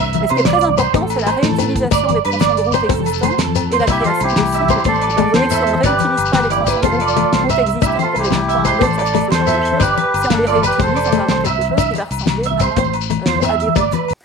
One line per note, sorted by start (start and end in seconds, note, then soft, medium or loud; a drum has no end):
0.00 0.24 C2 loud
0.00 0.16 D4 medium
0.00 0.28 E5 medium
0.13 closed hi-hat soft
0.13 low conga medium
0.13 shekere soft
0.29 0.44 C3 loud
0.29 0.45 C5 medium
0.29 closed hi-hat soft
0.29 low conga soft
0.29 low agogo medium
0.37 shekere medium
0.45 0.86 C2 medium
0.45 0.77 D5 medium
0.45 snare medium
0.45 closed hi-hat medium
0.45 high conga medium
0.45 low conga medium
0.45 low agogo medium
0.61 closed hi-hat soft
0.68 low conga medium
0.78 0.88 C4 medium
0.78 0.94 C5 medium
0.78 closed hi-hat soft
0.78 low agogo medium
0.78 shekere medium
0.94 1.34 A1 medium
0.94 1.14 C4 medium
0.94 1.25 A4 medium
0.94 kick medium
0.94 closed hi-hat medium
0.94 high conga medium
1.03 low conga medium
1.10 closed hi-hat soft
1.10 low agogo medium
1.10 shekere soft
1.18 shekere medium
1.27 1.46 A3 medium
1.27 1.43 C5 medium
1.27 closed hi-hat medium
1.27 low agogo medium
1.27 shekere soft
1.43 1.83 A2 loud
1.43 1.75 A4 medium
1.43 snare medium
1.43 closed hi-hat medium
1.43 high conga medium
1.43 shekere soft
1.51 low conga medium
1.59 1.78 C4 medium
1.59 closed hi-hat medium
1.59 low agogo medium
1.59 shekere medium
1.68 shekere soft
1.76 kick medium
1.76 closed hi-hat soft
1.85 low conga medium
1.91 2.18 G1 loud
1.91 2.23 D5 medium
1.91 muted steel-string acoustic guitar stroke medium
1.91 kick medium
1.91 closed hi-hat medium
1.91 high conga loud
1.91 low agogo medium
1.91 shekere medium
2.03 low conga soft
2.08 closed hi-hat soft
2.08 low conga loud
2.08 shekere soft
2.17 low conga soft
2.25 2.38 G2 medium
2.25 2.40 B4 medium
2.25 closed hi-hat soft
2.25 low agogo medium
2.32 low conga soft
2.32 shekere medium
2.40 2.81 G1 medium
2.40 2.72 D5 medium
2.40 snare medium
2.40 closed hi-hat medium
2.40 high conga medium
2.40 low conga medium
2.40 low agogo medium
2.40 shekere soft
2.49 low conga soft
2.49 shekere soft
2.56 closed hi-hat soft
2.56 shekere soft
2.65 shekere soft
2.72 2.84 C4 medium
2.72 2.89 C5 medium
2.72 closed hi-hat soft
2.72 low agogo medium
2.72 shekere medium
2.89 3.29 F1 medium
2.89 3.09 C4 medium
2.89 3.21 A4 medium
2.89 kick medium
2.89 closed hi-hat medium
2.89 high conga medium
3.00 low conga medium
3.06 closed hi-hat soft
3.06 low conga soft
3.06 low agogo medium
3.06 shekere soft
3.13 low conga soft
3.13 shekere medium
3.23 3.42 A3 medium
3.23 3.38 C5 medium
3.23 closed hi-hat soft
3.23 low conga medium
3.23 low agogo medium
3.23 shekere soft
3.30 shekere soft
3.38 3.78 F2 medium
3.38 3.70 A4 medium
3.38 snare medium
3.38 closed hi-hat medium
3.38 high conga medium
3.38 low conga soft
3.38 shekere soft
3.47 low conga medium
3.55 3.75 C4 medium
3.55 closed hi-hat medium
3.55 low agogo medium
3.55 shekere medium
3.72 3.88 C5 medium
3.72 closed hi-hat soft
3.79 low conga medium
3.79 shekere soft
3.87 4.01 C2 medium
3.87 4.07 D4 medium
3.87 4.04 E4 medium
3.87 4.06 G4 medium
3.87 4.04 E5 medium
3.87 kick medium
3.87 closed hi-hat medium
3.87 high conga medium
3.87 low agogo medium
3.87 shekere medium
4.04 4.21 F4 medium
4.04 4.23 A4 medium
4.04 4.36 C5 medium
4.04 closed hi-hat soft
4.04 low conga medium
4.04 shekere soft
4.20 4.34 C2 medium
4.20 4.83 E4 medium
4.20 4.84 G4 medium
4.20 closed hi-hat soft
4.20 low agogo medium
4.29 low conga soft
4.29 shekere medium
4.36 4.76 C2 medium
4.36 snare medium
4.36 closed hi-hat medium
4.36 high conga medium
4.36 low conga medium
4.36 low agogo medium
4.45 shekere soft
4.52 4.69 E5 medium
4.52 closed hi-hat soft
4.52 shekere soft
4.63 low conga medium
4.68 4.80 C4 medium
4.68 4.85 C5 medium
4.68 kick medium
4.68 closed hi-hat soft
4.68 low agogo medium
4.68 shekere medium
4.78 shekere soft
4.84 5.25 A1 medium
4.84 5.06 C4 medium
4.84 5.33 A4 medium
4.84 5.02 C5 medium
4.84 5.33 D5 loud
4.84 kick medium
4.84 closed hi-hat medium
4.84 high conga medium
4.94 low conga medium
4.94 shekere soft
5.01 5.34 D5 medium
5.01 closed hi-hat soft
5.01 low agogo medium
5.10 shekere medium
5.17 5.38 A3 medium
5.17 closed hi-hat soft
5.17 low conga medium
5.17 low agogo medium
5.34 5.75 E2 medium
5.34 5.81 A4 medium
5.34 5.50 C5 medium
5.34 5.81 C5 medium
5.34 snare medium
5.34 closed hi-hat medium
5.34 high conga medium
5.43 low conga medium
5.50 5.82 E5 medium
5.50 muted steel-string acoustic guitar stroke medium
5.50 closed hi-hat soft
5.50 low agogo medium
5.50 shekere medium
5.67 closed hi-hat soft
5.75 low conga medium
5.83 5.98 G1 medium
5.83 6.05 D4 medium
5.83 6.31 G4 medium
5.83 6.32 B4 medium
5.83 6.00 D5 medium
5.83 kick medium
5.83 closed hi-hat medium
5.83 high conga medium
5.83 low agogo medium
5.83 shekere medium
6.00 closed hi-hat soft
6.00 low conga medium
6.00 shekere soft
6.17 6.31 G1 medium
6.17 closed hi-hat soft
6.17 low agogo medium
6.25 low conga soft
6.25 shekere medium
6.33 6.74 G1 medium
6.33 6.48 G4 medium
6.33 6.50 B4 medium
6.33 snare medium
6.33 closed hi-hat medium
6.33 high conga medium
6.33 low conga medium
6.33 low agogo medium
6.42 shekere soft
6.49 6.63 E4 medium
6.49 6.62 G4 medium
6.49 6.66 D5 medium
6.49 closed hi-hat soft
6.49 shekere soft
6.58 low conga medium
6.63 6.81 E4 medium
6.63 6.80 G4 medium
6.63 kick medium
6.63 closed hi-hat soft
6.63 shekere medium
6.68 6.77 C4 medium
6.68 6.83 B4 medium
6.68 low agogo medium
6.75 shekere soft
6.81 7.23 F1 medium
6.81 7.04 C4 medium
6.81 7.44 F4 medium
6.81 7.44 A4 medium
6.81 6.99 C5 medium
6.81 kick medium
6.81 closed hi-hat medium
6.81 high conga medium
6.92 low conga medium
6.92 shekere soft
7.00 7.32 D5 medium
7.00 closed hi-hat soft
7.00 low agogo medium
7.08 shekere medium
7.16 7.36 A3 medium
7.16 closed hi-hat soft
7.16 low conga medium
7.16 low agogo medium
7.33 7.73 C2 medium
7.33 7.49 C5 medium
7.33 snare medium
7.33 closed hi-hat medium
7.33 high conga medium
7.41 low conga medium
7.50 7.69 C4 medium
7.50 7.81 E5 medium
7.50 closed hi-hat soft
7.50 low agogo medium
7.50 shekere medium
7.66 closed hi-hat soft
7.75 low conga medium
7.82 7.95 C2 medium
7.82 8.02 D4 medium
7.82 7.99 E4 medium
7.82 7.99 G4 medium
7.82 7.98 E5 medium
7.82 kick medium
7.82 closed hi-hat medium
7.82 high conga medium
7.82 low agogo medium
7.82 shekere medium
7.99 8.16 F4 medium
7.99 8.17 A4 medium
7.99 8.30 C5 medium
7.99 closed hi-hat soft
7.99 low conga medium
7.99 shekere soft
8.15 8.29 C2 medium
8.15 8.78 E4 medium
8.15 closed hi-hat soft
8.15 low agogo medium
8.19 8.85 G4 medium
8.24 low conga soft
8.24 shekere medium
8.31 8.72 C2 loud
8.31 snare medium
8.31 closed hi-hat medium
8.31 high conga medium
8.31 low conga medium
8.31 low agogo medium
8.48 8.64 E5 medium
8.48 closed hi-hat soft
8.48 shekere soft
8.56 low conga medium
8.65 8.75 C4 medium
8.65 8.80 C5 medium
8.65 kick medium
8.65 closed hi-hat soft
8.65 low agogo medium
8.65 shekere medium
8.73 shekere soft
8.81 9.21 A1 medium
8.81 9.01 C4 medium
8.81 9.27 A4 medium
8.81 8.97 C5 medium
8.81 9.28 D5 loud
8.81 kick medium
8.81 closed hi-hat medium
8.81 high conga medium
8.88 low conga medium
8.88 shekere soft
8.98 9.29 D5 medium
8.98 closed hi-hat soft
8.98 low agogo medium
9.06 shekere medium
9.14 9.34 A3 medium
9.14 closed hi-hat soft
9.14 low conga medium
9.14 low agogo medium
9.30 9.71 E2 medium
9.30 9.78 A4 medium
9.30 9.46 C5 medium
9.30 9.83 C5 medium
9.30 snare medium
9.30 closed hi-hat medium
9.30 high conga medium
9.39 low conga medium
9.46 9.67 C4 medium
9.46 9.78 E5 medium
9.46 closed hi-hat medium
9.46 low agogo medium
9.46 shekere medium
9.65 closed hi-hat soft
9.72 low conga medium
9.80 9.94 G1 medium
9.80 10.00 D4 medium
9.80 10.27 G4 medium
9.80 10.32 B4 medium
9.80 9.96 D5 medium
9.80 kick medium
9.80 closed hi-hat medium
9.80 high conga medium
9.80 low agogo medium
9.80 shekere medium
9.89 shekere soft
9.97 10.28 B4 medium
9.97 closed hi-hat soft
9.97 low conga medium
10.14 10.27 G1 medium
10.14 closed hi-hat soft
10.14 low agogo medium
10.23 shekere medium
10.30 10.70 G1 medium
10.30 10.47 D4 medium
10.30 10.46 A4 medium
10.30 snare medium
10.30 closed hi-hat medium
10.30 high conga medium
10.30 low conga medium
10.30 low agogo medium
10.47 10.63 F4 medium
10.47 10.64 A4 medium
10.47 10.62 D5 medium
10.47 closed hi-hat soft
10.47 low conga soft
10.47 shekere soft
10.55 low conga medium
10.55 shekere soft
10.62 10.78 B4 medium
10.62 10.81 B4 medium
10.62 muted steel-string acoustic guitar stroke medium
10.62 closed hi-hat soft
10.62 low agogo medium
10.62 shekere medium
10.67 10.80 G4 medium
10.72 shekere soft
10.78 11.20 F1 medium
10.78 10.99 C4 medium
10.78 10.95 C5 medium
10.78 kick medium
10.78 closed hi-hat medium
10.78 high conga medium
10.78 low conga soft
10.78 shekere soft
10.82 11.43 A4 medium
10.82 11.43 C5 medium
10.87 low conga medium
10.87 shekere soft
10.96 11.27 D5 medium
10.96 closed hi-hat soft
10.96 low agogo medium
10.96 shekere soft
11.05 shekere medium
11.12 11.32 A3 medium
11.12 closed hi-hat soft
11.12 low conga medium
11.12 low agogo medium
11.21 low conga soft
11.29 11.69 C2 medium
11.29 11.44 C5 medium
11.29 snare medium
11.29 closed hi-hat medium
11.29 high conga medium
11.29 shekere soft
11.36 low conga medium
11.44 11.65 C4 medium
11.44 11.77 E5 medium
11.44 closed hi-hat soft
11.44 low conga soft
11.44 low agogo medium
11.44 shekere medium
11.54 low conga soft
11.61 closed hi-hat soft
11.69 low conga medium
11.77 11.92 C2 medium
11.77 11.98 D4 medium
11.77 11.94 E5 medium
11.77 kick medium
11.77 closed hi-hat medium
11.77 high conga medium
11.77 low agogo medium
11.77 shekere medium
11.94 muted clean electric guitar stroke medium
11.94 closed hi-hat soft
11.94 low conga medium
11.94 shekere soft
12.11 12.24 C2 medium
12.11 closed hi-hat soft
12.11 low agogo medium
12.18 low conga soft
12.18 shekere medium
12.26 12.67 C2 medium
12.26 snare medium
12.26 closed hi-hat medium
12.26 high conga medium
12.26 low conga medium
12.26 low agogo medium
12.43 12.61 E5 medium
12.43 closed hi-hat soft
12.43 shekere soft
12.51 low conga medium
12.60 12.71 C4 medium
12.60 12.77 C5 medium
12.60 kick medium
12.60 closed hi-hat soft
12.60 low agogo medium
12.60 shekere medium
12.69 shekere soft
12.76 13.17 A1 medium
12.76 12.98 C4 medium
12.76 12.94 C5 medium
12.76 kick medium
12.76 closed hi-hat medium
12.76 high conga medium
12.84 low conga medium
12.84 shekere soft
12.93 closed hi-hat soft
12.93 low agogo medium
13.01 shekere medium
13.10 13.30 A3 medium
13.10 closed hi-hat soft
13.10 low conga medium
13.10 low agogo medium
13.26 13.67 E2 loud
13.26 13.43 C5 medium
13.26 snare medium
13.26 closed hi-hat medium
13.26 high conga loud
13.36 low conga medium
13.42 13.63 C4 medium
13.42 13.75 E5 medium
13.42 closed hi-hat soft
13.42 low agogo medium
13.42 shekere medium
13.60 closed hi-hat soft
13.68 low conga medium
13.76 13.90 G1 medium
13.76 13.92 D5 medium
13.76 muted steel-string acoustic guitar stroke medium
13.76 kick medium
13.76 closed hi-hat medium
13.76 high conga loud
13.76 low agogo medium
13.76 shekere medium
13.92 14.13 B4 medium
13.92 closed hi-hat soft
13.92 low conga loud
13.92 shekere soft
14.08 14.13 G1 medium
14.08 closed hi-hat soft
14.08 low agogo medium